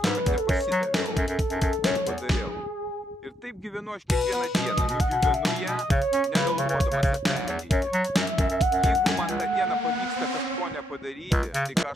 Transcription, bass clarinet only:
0.04 0.14 G#2 medium
0.27 0.37 E2 medium
0.49 0.59 F#2 loud
0.71 0.82 F#3 loud
0.94 1.04 F#2 medium
1.17 1.27 F#2 loud
1.28 1.38 F#2 loud
1.51 1.61 F#2 loud
1.62 1.72 F#2 loud
1.85 1.95 F#2 loud
2.07 2.17 E2 medium
4.10 4.20 B2 loud
4.32 4.43 B3 medium
4.55 4.65 B2 medium
4.78 4.88 B2 medium
4.89 4.99 B2 medium
5.11 5.22 B2 medium
5.23 5.33 B2 loud
5.45 5.56 B2 medium
5.68 5.78 B2 medium
5.90 6.01 C#3 loud
6.13 6.23 C#4 loud
6.35 6.46 C#3 loud
6.58 6.68 C#3 loud
6.69 6.80 C#3 medium
6.92 7.02 C#3 loud
7.03 7.13 C#3 loud
7.26 7.36 C#3 loud
7.48 7.59 E2 medium
7.71 7.81 F#2 loud
7.93 8.04 F#3 loud
8.16 8.26 F#2 loud
8.38 8.49 F#2 loud
8.50 8.60 F#2 loud
8.72 8.83 F#2 loud
8.84 8.94 F#2 loud
9.06 9.17 F#2 loud
9.29 9.39 C#2 medium
11.32 11.42 C#2 loud
11.54 11.65 C#3 loud
11.77 11.83 C#2 loud

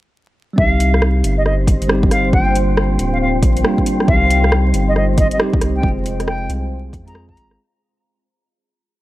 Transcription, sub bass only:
0.58 1.23 C2 medium
1.24 1.80 G1 medium
1.81 2.32 G1 medium
2.33 2.98 G1 medium
2.99 3.42 D1 loud
3.43 3.63 A#1 loud
4.08 4.73 C2 loud
4.74 5.30 G1 medium
5.61 5.82 C2 medium
5.84 6.48 F1 loud
6.49 6.95 C2 loud
6.93 7.38 F2 loud
7.37 7.57 G#1 medium

